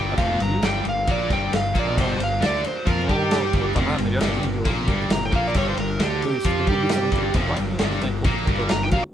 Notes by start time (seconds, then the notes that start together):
Already playing: G1 G2 G3 G4 G5
0.17 F1 F2 F3 A#3 D4 G4 A#4 F5, kick, ride
0.40 G1 G2 A#3 D4 G4 A#4 A#5, ride
0.62 G1 G2 G3 A#3 D4 G4 A#4 G5, snare, ride
0.85 G1 G2 A#3 D4 G4 A#4, ride
0.89 F5
1.07 A#1 A#2 A#3 D4 G4 A#4 D5, kick, ride
1.30 G1 G2 G3 A#3 D4 G4 C5 G5, kick, snare, ride
1.51 G1 G2 A#3 D4 G4 A#4, snare, ride
1.55 F5
1.74 A#1 A#2 A#3 D4 G4 A#4, kick, ride
1.79 D5
1.97 G1 G2 G3 A#3 D4 G4 A#4, kick, ride
2.01 C5
2.19 G1 G2 A#3 D4 G4 A#4, ride
2.24 F5
2.41 D2 D3 A#3 D4 G4 A#4, snare, ride
2.46 D5
2.54 snare
2.64 A#3 D4 G4 A#4, muted distorted electric guitar stroke, muted fingered electric bass stroke, ride
2.68 C5
2.86 F2 F3 A#3 D4 F4 G4 A#4, kick, ride
3.08 G2 G3 A#3 D4 G4 A#4, kick, ride
3.31 A#3 D4 G4 A#4, snare, ride
3.53 G1 G2 G3 A#3 D4 G4 A#4, kick, ride
3.75 F1 F2 F3 A#3 D4 G4 A#4, kick, ride
3.98 G1 G2 A#3 D4 G4 A#4, ride
4.20 G1 G2 G3 A#3 D4 G4 A#4, snare, ride
4.32 snare
4.43 G1 G2 A#3 D4 G4 A#4, ride
4.65 A#1 A#2 A#3 D4 G4 A4, kick, ride
4.87 G1 G2 G3 A#3 D4 G4 A#4, kick, ride
5.09 G1 G2 A#3 D4 G4 A#4 A#5, snare, ride
5.25 G5
5.32 A#1 A#2 A#3 D4 G4 A#4 F5, kick, ride
5.48 D5
5.54 G1 G2 G3 A#3 D4 G4 A#4 C#5, kick, ride
5.69 C5
5.77 G1 G2 A#3 D4 G4 A#4, ride
6.00 D2 D3 A#3 D4 G4 A#4, snare, ride
6.22 A#3 D4 G4 A#4, muted distorted electric guitar stroke, muted fingered electric bass stroke, ride
6.44 F2 F3 A#3 D4 F4 G4 A#4, kick, ride
6.67 G2 G3 A#3 D4 G4 A#4, kick, ride
6.89 A#3 D4 G4 A#4, snare, ride
7.12 G1 G2 G3 A#3 D4 G4 A#4, kick, ride
7.34 F1 F2 F3 A#3 D4 G4 A#4, kick, ride
7.56 G1 G2 A#3 D4 G4 A#4, ride
7.79 G1 G2 G3 A#3 D4 G4 A#4, snare, ride
7.91 snare
8.01 G1 G2 A#3 D4 G4 A#4, ride
8.24 A#1 A#2 A#3 D4 G4 A#4, kick, ride
8.45 G1 G2 G3 A#3 D4 G4 A#4, kick, ride
8.68 G1 G2 A#3 D4 G4 A#4 A#5, snare, ride
8.83 G5
8.91 A#1 A#2 A#3 D4 G4 A#4 F5, kick, ride